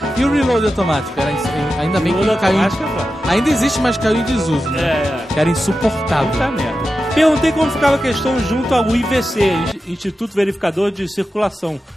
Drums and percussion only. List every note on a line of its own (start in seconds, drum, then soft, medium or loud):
0.04 snare medium
0.04 low agogo medium
0.04 shekere soft
0.16 kick loud
0.16 shekere medium
0.42 snare medium
0.42 low agogo medium
0.42 shekere medium
0.67 kick medium
0.67 snare medium
0.67 shekere medium
0.81 snare medium
0.81 low agogo medium
0.93 shekere loud
1.07 snare soft
1.19 kick medium
1.19 snare medium
1.19 low agogo medium
1.19 shekere medium
1.45 snare medium
1.45 shekere medium
1.58 snare medium
1.70 kick medium
1.70 snare medium
1.70 low agogo medium
1.70 shekere medium
1.96 snare soft
1.96 shekere medium
2.09 snare medium
2.09 low agogo medium
2.09 shekere soft
2.22 kick loud
2.22 shekere medium
2.47 snare medium
2.47 low agogo medium
2.47 shekere medium
2.73 kick loud
2.73 snare medium
2.73 shekere medium
2.86 snare medium
2.86 low agogo medium
2.99 shekere medium
3.23 kick medium
3.23 snare medium
3.23 low agogo medium
3.23 shekere medium
3.49 snare medium
3.49 shekere medium
3.64 snare medium
3.75 kick medium
3.75 snare medium
3.75 low agogo medium
3.75 shekere medium
4.01 shekere medium
4.15 snare medium
4.15 low agogo medium
4.15 shekere soft
4.27 kick medium
4.27 shekere medium
4.52 snare medium
4.52 low agogo medium
4.66 shekere soft
4.78 kick loud
4.78 snare medium
4.78 shekere medium
4.91 snare medium
4.91 low agogo medium
5.04 shekere loud
5.17 snare soft
5.17 shekere soft
5.30 kick medium
5.30 snare medium
5.30 low agogo medium
5.30 shekere medium
5.56 snare medium
5.56 shekere medium
5.71 snare medium
5.82 kick medium
5.82 snare medium
5.82 low agogo medium
5.82 shekere medium
6.07 snare soft
6.07 shekere medium
6.21 snare medium
6.21 low agogo medium
6.21 shekere soft
6.33 kick loud
6.33 shekere medium
6.58 snare medium
6.58 low agogo medium
6.58 shekere loud
6.84 kick medium
6.84 snare medium
6.84 shekere medium
6.98 snare medium
6.98 low agogo medium
7.11 shekere loud
7.36 kick medium
7.36 snare medium
7.36 low agogo medium
7.36 shekere medium
7.61 snare medium
7.61 shekere loud
7.75 snare medium
7.87 kick medium
7.87 snare medium
7.87 low agogo medium
7.87 shekere medium
8.12 shekere medium
8.26 snare medium
8.26 low agogo medium
8.26 shekere soft
8.38 kick loud
8.38 shekere medium
8.64 snare medium
8.64 low agogo medium
8.89 kick medium
8.89 snare medium
8.89 shekere medium
9.03 snare medium
9.03 low agogo medium
9.14 shekere medium
9.30 snare soft
9.40 kick medium
9.40 snare medium
9.40 low agogo medium
9.40 shekere medium
9.66 snare medium
9.66 shekere medium